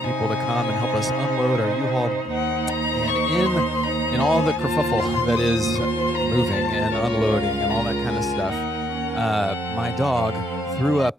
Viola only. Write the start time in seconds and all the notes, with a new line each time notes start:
0.06 D#4
2.32 D#4
3.84 D#4
4.60 F4
5.37 F4
6.91 F4
7.71 F4
8.50 D#4
8.90 C#4
9.31 C4
10.16 C4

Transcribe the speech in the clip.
people to come and help us unload our U-Haul. And in in all the kerfuffle that is moving and unloading and all that kind of stuff, uh, my dog threw up